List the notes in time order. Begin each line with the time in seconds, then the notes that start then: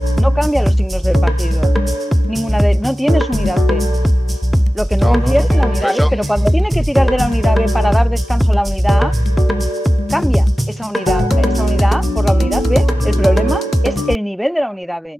Already playing: B1 D4 A4 C#5
0.06 shaker
0.17 kick, shaker
0.42 muted conga, shaker
0.55 B1, shaker
0.66 kick, shaker
0.79 muted conga
0.90 F#1, shaker
1.03 B1, shaker
1.14 D4 A4 C#5, kick, muted conga, low conga, shaker
1.27 cross-stick, low conga
1.39 shaker
1.51 muted conga, shaker
1.63 D4 A4 C#5, kick, shaker
1.76 cross-stick, high conga
1.87 muted conga, shaker
2.00 shaker
2.11 kick, shaker
2.24 high conga
2.35 muted conga, low conga, shaker
2.48 B1, shaker
2.59 kick, shaker
2.72 muted conga, shaker
2.84 low conga, shaker
2.97 shaker
3.07 D4 A4 C#5, kick, muted conga, shaker
3.21 cross-stick
3.32 F#1, high conga, low conga, shaker
3.44 muted conga, high conga, shaker
3.57 B1 F#4 A4 D5, kick, shaker
3.69 cross-stick, high conga
3.80 muted conga, shaker
3.94 shaker
4.05 kick, shaker
4.29 muted conga, shaker
4.42 B1, shaker
4.53 kick, shaker
4.66 muted conga
4.78 F#1, shaker
4.91 B1, shaker
5.01 F#4 A4 D5, kick, muted conga, low conga, shaker
5.14 cross-stick, low conga
5.26 mid tom, shaker
5.39 muted conga, shaker
5.50 F#4 A4 D5, kick, shaker
5.63 cross-stick, high conga
5.74 muted conga, shaker
5.88 shaker
5.99 kick, shaker
6.11 high conga
6.22 muted conga, low conga, shaker
6.36 B1, shaker
6.46 kick, shaker
6.59 muted conga
6.71 F#1, mid tom, low conga, shaker
6.84 shaker
6.95 F#1 F#4 A4 D5, kick, muted conga, shaker
7.08 cross-stick
7.19 high conga, low conga, shaker
7.32 B1, muted conga, high conga, shaker
7.43 B1 F#4 A4 D5, kick, shaker
7.56 cross-stick, high conga
7.68 muted conga, shaker
7.81 shaker
7.92 kick, shaker
8.16 muted conga, shaker
8.29 B1, shaker
8.40 kick, shaker
8.53 muted conga
8.65 F#1, shaker
8.78 B1, shaker
8.89 F#4 A4 D5, kick, muted conga, low conga, shaker
9.02 cross-stick, low conga
9.13 mid tom, shaker
9.26 muted conga, shaker
9.37 F#4 A4 D5, kick, shaker
9.49 cross-stick, high conga
9.61 muted conga, shaker
9.74 shaker
9.85 kick, shaker
9.98 high conga
10.09 muted conga, high conga, low conga, shaker
10.22 B1, kick, high conga, shaker
10.34 kick, shaker
10.47 muted conga, shaker
10.58 mid tom, low conga, shaker
10.71 shaker
10.82 muted conga, shaker
10.95 cross-stick, high tom, shaker
11.06 F#1 F#4 A4 F#5, mid tom, high conga, low conga, shaker
11.19 mid tom, muted conga, high conga, shaker
11.31 B1 B3 D4 A4 C#5, kick, closed hi-hat, low bongo, shaker
11.43 cross-stick, closed hi-hat, high conga
11.55 F#4, muted conga, shaker
11.67 closed hi-hat, shaker
11.79 F#3, kick, closed hi-hat, shaker
11.91 closed hi-hat, high bongo
12.02 D4, muted conga, shaker
12.16 B1, shaker
12.27 E4, kick, closed hi-hat, shaker
12.40 B3, closed hi-hat, low bongo, muted conga
12.52 F#1 A4, shaker
12.64 B1, closed hi-hat, low bongo, shaker
12.76 D4 A4 C#5, kick, closed hi-hat, high bongo, muted conga, low conga, shaker
12.88 cross-stick, closed hi-hat, high bongo, low conga
13.00 D4, mid tom, shaker
13.12 F#4, closed hi-hat, muted conga, shaker
13.24 D4 E4 A4 C#5, kick, closed hi-hat, low bongo, shaker
13.36 cross-stick, closed hi-hat, high conga
13.48 muted conga, shaker
13.61 closed hi-hat, shaker
13.73 kick, closed hi-hat, shaker
13.85 closed hi-hat, high bongo, high conga
13.96 D4, muted conga, low conga, shaker
14.10 B1 A3, shaker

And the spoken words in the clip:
No cambia los signos del partido. Ninguna de, no tienes unidad B. Lo que no, No, no, confía no. es en la unidad Eso- B, pero cuando tiene que tirar de la unidad B para dar descanso a la unidad A, cambia esa unidad, esa unidad A por la unidad B. El problema es el nivel de la unidad B.